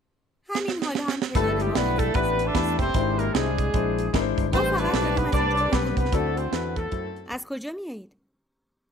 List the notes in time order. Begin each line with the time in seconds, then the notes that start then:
0.55 snare
0.68 snare
0.82 snare
0.95 snare
1.08 snare
1.22 snare
1.35 G1 G2 A3 D4 E4 G4 A4 B4, kick, closed hi-hat
1.60 G3 G4, closed hi-hat
1.75 B1 A3 B3 E4 G4 B4 D5, snare, closed hi-hat
1.99 A3 A4, kick, closed hi-hat
2.14 A1 A3 B3 D4 E4 G4 B4 D5, kick, closed hi-hat
2.39 closed hi-hat
2.46 D4 A4 B4 D5
2.54 E2 A3 E4 G4 B4, kick, snare, closed hi-hat
2.67 snare
2.79 F#1 C4 E4 G4 C5, kick, closed hi-hat
2.94 G#1 G#2 G#3 D4 E4 C5, kick, closed hi-hat
3.18 A#3 A#4, closed hi-hat
3.33 C2 G#3 C4 D4 E4 G#4 C5, snare, closed hi-hat
3.58 kick, closed hi-hat
3.73 A#1 G#3 D4 E4 C5, kick, closed hi-hat
3.99 closed hi-hat
4.13 G#1 G#3 D4 E4 A#4, kick, snare, closed hi-hat
4.20 C5
4.38 G1, kick, closed hi-hat
4.52 A1 A2 G3 B3 C4 D4 E4 G4 B4 C5, kick, closed hi-hat
4.58 C4
4.78 D4 G4 B4 D5, closed hi-hat
4.92 B1 G3 C4 D4 A4, snare, closed hi-hat
4.98 B4
5.17 B3 B4, kick, closed hi-hat
5.32 C2 G3 C4 D4 G4 A#4 B4 D5, kick, closed hi-hat
5.38 B4
5.57 closed hi-hat
5.72 B1 G3 B3 C4 D4 B4, kick, snare, closed hi-hat
5.85 snare
5.97 C2 B3 B4, kick, closed hi-hat
6.05 snare
6.12 D2 D3 A3 C4 E4 F#4 A4 D5, kick, closed hi-hat
6.37 C4 C5, closed hi-hat
6.51 E2 B3 C4 E4 F#4 A4 B4, snare, closed hi-hat
6.76 A3 C4 F#4 A4, kick, closed hi-hat
6.91 F#2 C4 E4 F#4 A4, kick, closed hi-hat
7.16 closed hi-hat
7.31 A1 C4 E4 F4 D5, kick, snare
7.37 F#4
7.56 C2, snare
7.64 snare